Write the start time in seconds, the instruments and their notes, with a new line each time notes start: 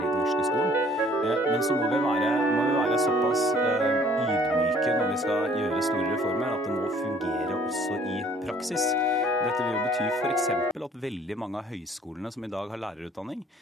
0.02 bassoon D3, french horn D4, clarinet F#4, oboe F#5, flute A5
0.50 bassoon D2, clarinet A4
0.74 clarinet B4
0.97 bassoon A2, french horn E4, clarinet C#5, oboe E5
1.11 clarinet G4
1.22 clarinet A4
1.36 clarinet B4
1.44 bassoon D3, french horn D4, clarinet A4, oboe F#5, flute F#5
1.58 clarinet G4
1.69 clarinet F#4
1.82 clarinet E4
1.91 bassoon F#3, clarinet D4, oboe F#5, flute B5
2.14 oboe A5
2.38 bassoon E3, french horn F#4, flute A5, oboe A5
2.83 bassoon D#3, french horn D#4, clarinet F#4, flute F#5, oboe F#5
3.07 french horn B3, oboe D#5
3.31 bassoon D#3, french horn D#4, oboe F#5, flute F#5
3.55 french horn B3, clarinet B4, oboe D#5
3.78 bassoon C#3, french horn C#4, clarinet C#5, oboe E5, flute E5
4.02 french horn A#3, oboe C#5, clarinet E5
4.27 bassoon D#3, french horn D#4, flute D#5, oboe F#5, clarinet F#5
4.50 french horn B3, oboe D#5, clarinet D#5
4.74 bassoon D#3, french horn D#4, clarinet C#5, oboe F#5, flute F#5
4.99 french horn B3, clarinet B4, oboe D#5
5.22 bassoon G#2, french horn D#4, clarinet A#4, flute D#5, oboe F#5
5.46 french horn C4, clarinet G#4, oboe G#5
5.70 bassoon C#3, clarinet E4, french horn E4, flute E5, oboe E5
5.94 french horn C#4, oboe C#5
6.18 bassoon C#3, french horn E4, clarinet F#4, oboe E5
6.42 french horn C#4, clarinet G#4, oboe C#5
6.67 bassoon C#3, french horn E4, clarinet F#4, oboe E5
6.93 french horn C#4, clarinet E4, oboe C#5
7.19 bassoon F#2, french horn D#4, clarinet E4, flute F#5, oboe F#5
7.47 french horn B3, oboe D#5
7.72 bassoon F#2, clarinet D#4, french horn D#4, oboe A#5
7.97 french horn B3, oboe G#5
8.23 bassoon F#2, french horn C#4, oboe F#5
8.49 french horn A#3, oboe E5
8.73 bassoon B2, french horn D#4, oboe B4, clarinet B4, flute F#5
9.24 french horn F#4, oboe D#5, flute G#5
9.49 flute A#5
9.73 oboe B4, clarinet D#5, flute B5
9.86 flute F#5
9.97 flute G#5
10.11 flute A#5
10.21 french horn F4, oboe C#5, clarinet F5, flute G#5
10.34 flute F#5
10.45 flute F5
10.59 flute D#5